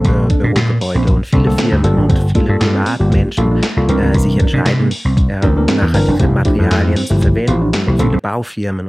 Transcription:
<<
  \new Staff \with { instrumentName = "Clean electric guitar" } { \time 4/4 \key f \major \tempo 4 = 117 r8 d'16 d'16 r16 bes16 r16 c'16 r8 d'16 bes16 c'16 r8 d'16 | c'16 r16 d'16 r8 c'16 c'16 r8. f'16 d'16 r8 c'16 c'16 | r8 d'16 d'16 r16 bes16 r16 c'16 r8 d'16 bes16 c'16 r8 d'16 | c'16 r16 d'16 r8 c'16 c'16 r8. f'16 d'16 r8 c'16 c'16 | }
  \new Staff \with { instrumentName = "Tine electric piano" } { \time 4/4 \key f \major <d bes c' a'>4 r4. <d bes c' a'>16 <d bes c' a'>8 r16 <g bes f' a'>8~ | <g bes f' a'>16 r16 <g bes f' a'>16 <g bes f' a'>8. r16 <g bes f' g'>8 r16 <g bes f' a'>8 r16 <g bes f' a'>16 <e c' d' bes'>8~ | <e c' d' bes'>4 r4. <e c' d' bes'>16 <e c' d' bes'>8 r16 <e c' d' bes'>16 r16 | <f a e' g'>16 r16 <f a e' g'>16 <f a e' a'>8. r16 <f a e' g'>8 r16 <f a e' g'>8 r16 <f a e' g'>16 <d bes c' a'>8 | }
  \new Staff \with { instrumentName = "Slap bass" } { \clef bass \time 4/4 \key f \major bes,,8 r16 bes,16 bes,8 r16 bes,,8 r16 c,8 r16 d,16 g,,16 aes,,16 | g,,8 r16 g,16 g,8 r16 g,,8 r16 bes,,8 r16 c,16 c,16 cis,16 | c,8 r16 c16 c8 r16 c,8 r16 d,8 r16 e,16 g,,16 fis,,16 | f,,8 r16 f,16 f,8 r16 g,,8 r16 a,,8 r16 c,16 bes,,16 b,,16 | }
  \new DrumStaff \with { instrumentName = "Drums" } \drummode { \time 4/4 <hh bd>8 <hh bd>8 <hc hh sn>8 hho8 <hh bd>8 <hh bd>8 <hc hh sn>8 hh8 | <hh bd>8 <hh bd>8 <hc hh sn>8 hho8 <hh bd>8 hh8 <hc hh sn>8 hh8 | <hh bd>8 <hh bd>8 <hc hh sn>8 hho8 <hh bd>8 <hh bd>8 <hc hh sn>8 hho8 | <hh bd>8 <hh bd>8 <hc hh sn>8 hho8 <hh bd>8 hh8 <hc hh sn>8 hh8 | }
>>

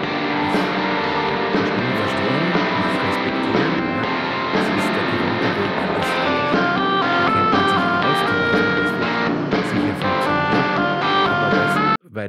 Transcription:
<<
  \new Staff \with { instrumentName = "Tenor saxophone" } { \time 4/4 \key f \major \tempo 4 = 120 r1 | r1 | r1 | c'8 d'8 f'8 g'8 f'8 a'8 g'8 f'8 |
g'8 bes'2 r4. | c'8 d'4 f'16. f'32 g'8 f'4 a'8 | }
  \new Staff \with { instrumentName = "Distorted electric guitar" } { \clef bass \time 4/4 \key f \major <g, d g bes d' g'>4. <g, d g bes d' g'>2 <c e g c' e'>8~ | <c e g c' e'>4 <c e g c' e'>2~ <c e g c' e'>8 r8 | <f, c f a c' f'>4. <f, c f a c' f'>2~ <f, c f a c' f'>8 | <f, c f>8 <f, c>8 <f, c>8 <f, c>8 <f, c f>8 <f, c>8 <f, c>8 <f, c>8 |
<bes, d bes>8 <bes, d>8 <bes, d>8 <bes, d>8 <bes, d bes>8 <bes, d>8 <bes, d>8 <bes, d>8 | <g, d g>8 <g, d>8 <g, d>8 <g, d>8 <g, d g>8 <g, d>8 <g, d>8 <g, d>8 | }
  \new Staff \with { instrumentName = "Picked electric bass" } { \clef bass \time 4/4 \key f \major g,,8 g,,8 f,,4 g,,8 g,,8 d,8 c,8 | c,8 c,8 bes,,4 c,8 c,8 c,8 e,8 | f,,8 f,,8 d,4 f,,8 f,,8 f,,8 c,8 | f,,8 f,,8 f,,8 f,,8 f,,4 f,,8 a,,8 |
bes,,8 bes,,8 g,,8 bes,,8 bes,,8 f,8 bes,,8 fis,,8 | g,,8 g,,8 g,,8 g,,8 g,,4 g,,8 d,8 | }
  \new DrumStaff \with { instrumentName = "Drums" } \drummode { \time 4/4 <hho bd>4 <hho sn>4 hho8 bd8 <hho sn>8 bd8 | hho4 <hho sn>4 hho8 bd8 <hho sn>8 bd8 | <hho bd>4 <hho sn>4 tommh16 bd16 bd16 sn16 bd16 bd16 tomfh16 tomfh16 | <cymc bd>8 hho8 <hho sn>8 <hho bd>8 hho8 <hho bd>8 <hho sn>8 hho8 |
<hho bd>8 hho8 <hho sn>8 <hho bd>8 hho8 <hho bd>8 <hho sn>8 hho8 | <hho bd>8 hho8 <hho sn>8 <hho bd>8 hho8 <hho bd>8 <hho sn>8 hho8 | }
>>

